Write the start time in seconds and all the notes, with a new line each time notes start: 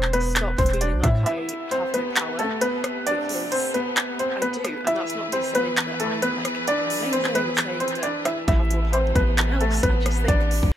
Already playing: E1 C4 C5
0.03 clap
0.13 B3 B4, closed hi-hat
0.36 clap, closed hi-hat
0.58 E1 C4 C5, kick, closed hi-hat
0.66 closed hi-hat
0.73 closed hi-hat
0.81 D4 D5, closed hi-hat
0.93 B1
1.03 A2 E4 E5, kick, cross-stick, closed hi-hat
1.26 C3 A3 B3 E4 E5, closed hi-hat
1.49 closed hi-hat
1.71 C4 C5, closed hi-hat
1.94 B3 B4, closed hi-hat
2.16 clap, closed hi-hat
2.39 A3 A4, closed hi-hat
2.61 B3 B4, closed hi-hat
2.84 cross-stick, closed hi-hat
3.07 B3 D4 D5, closed hi-hat
3.29 open hi-hat
3.52 C4 C5, closed hi-hat
3.74 B3 B4, closed hi-hat
3.97 clap, closed hi-hat
4.19 C4 C5, closed hi-hat
4.42 B3 B4, closed hi-hat
4.64 cross-stick, closed hi-hat
4.87 E3 E4 G#4 B4 E5, closed hi-hat
5.10 closed hi-hat
5.32 C4 C5, closed hi-hat
5.55 B3 B4, closed hi-hat
5.77 clap, closed hi-hat
6.00 A3 A4, closed hi-hat
6.22 B3 B4, closed hi-hat
6.45 cross-stick, closed hi-hat
6.67 D4 D5, closed hi-hat
6.90 open hi-hat
7.13 C4 C5, closed hi-hat
7.25 clap
7.35 B3 B4, closed hi-hat
7.58 clap, closed hi-hat
7.80 C4 C5, closed hi-hat
7.88 closed hi-hat
7.95 closed hi-hat
8.03 D4 D5, closed hi-hat
8.25 E4 E5, cross-stick, closed hi-hat
8.48 A1 C3 A3 B3 E4 E5, kick, closed hi-hat
8.71 closed hi-hat
8.93 C4 C5, closed hi-hat
9.16 A1 B3 B4, kick, closed hi-hat
9.38 clap, closed hi-hat
9.61 A3 A4, closed hi-hat
9.83 A1 B3 B4, kick, closed hi-hat
10.06 cross-stick, closed hi-hat
10.28 A1 G#3 D4 D5, kick, closed hi-hat
10.51 open hi-hat
10.63 A1, kick